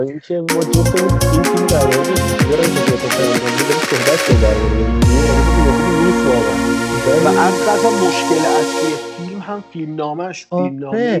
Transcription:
0.50 A#3 C#4 F4 A#4, clap, closed hi-hat, riser, cabasa
0.62 closed hi-hat
0.74 A#1, open hi-hat, cabasa
0.85 C#4 F4 C5, closed hi-hat, cabasa
0.97 C#4 F4 C5, clap, closed hi-hat, cabasa
1.09 A#1, closed hi-hat
1.21 A#1 C#4 F4 C#5, open hi-hat, cabasa
1.33 closed hi-hat, cabasa
1.45 G#3 C4 F4 G#4, clap, closed hi-hat, cabasa
1.57 C4 F4 G#4, closed hi-hat
1.69 F1, open hi-hat, cabasa
1.81 C4 F4 G#4, closed hi-hat, cabasa
1.93 C4 F4 C5, clap, closed hi-hat, cabasa
2.04 closed hi-hat
2.16 F1 C4 F4 C5, open hi-hat, cabasa
2.28 closed hi-hat, cabasa
2.40 A#3 C#4 F#4 A#4, kick, clap, closed hi-hat, cabasa
2.52 closed hi-hat
2.64 F#1, clap, open hi-hat, cabasa
2.76 C#4 F#4 C#5, closed hi-hat, cabasa
2.88 C#4 F#4 C#5, kick, clap, closed hi-hat, cabasa
3.00 F#1, closed hi-hat
3.12 F#1 C#4 F#4 D#5, clap, open hi-hat, cabasa
3.24 closed hi-hat, cabasa
3.35 D#3 D#4 F#4 A#4, kick, clap, closed hi-hat, cabasa
3.47 D#4 F#4 A#4, clap, closed hi-hat
3.59 D#1, clap, open hi-hat, cabasa
3.71 D#4 F#4 A#4, clap, closed hi-hat, cabasa
3.83 D#4 F#4 C#5, kick, clap, closed hi-hat, cabasa
3.89 clap
3.95 clap, closed hi-hat
4.01 clap
4.07 D#1 D#4 F#4 C#5, clap, open hi-hat, cabasa
4.13 clap
4.19 clap, closed hi-hat, cabasa
4.25 clap
4.30 A#1 A#2 A#3 C#4 F4 A#4 C#5, kick, snare, impact
5.02 A#1 C#4 F4 A#4, kick, crash

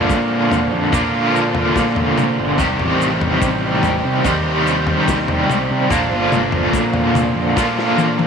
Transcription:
Already playing: G1 A#2 D3 A#3 D4 F4 C5 D5 F5 A#5
0.10 A#2, kick, shaker
0.51 floor tom, shaker
0.73 F2
0.92 A#2 D3 A#3 D4 F4, kick, floor tom, shaker
1.36 shaker
1.55 floor tom
1.76 A#2, kick, snare, shaker
1.96 floor tom
2.18 mid tom, shaker
2.39 G1
2.58 C2 C3 D#3 G3 C4 G4 D#5 G5 C6, kick, floor tom, shaker
2.79 A1, floor tom
3.02 shaker
3.21 floor tom
3.42 A1, kick, shaker
3.83 floor tom, shaker
4.05 C3
4.24 D#2 C3 D#3 G3 C4 G4, kick, floor tom, shaker
4.67 shaker
4.87 floor tom
5.08 kick, snare, shaker
5.28 floor tom
5.49 C2, mid tom, shaker
5.71 C3
5.90 A#1 A#2 D3 A#3 D4 F4 D5 F5 A#5, kick, floor tom, shaker
6.11 G1
6.32 mid tom, shaker
6.52 floor tom
6.74 A#2, kick, shaker
6.94 floor tom
7.15 floor tom, mid tom, shaker
7.35 F2
7.56 A#2 D3 A#3 D4 F4, kick, snare, shaker
7.79 snare
7.98 high tom, shaker
8.19 high tom

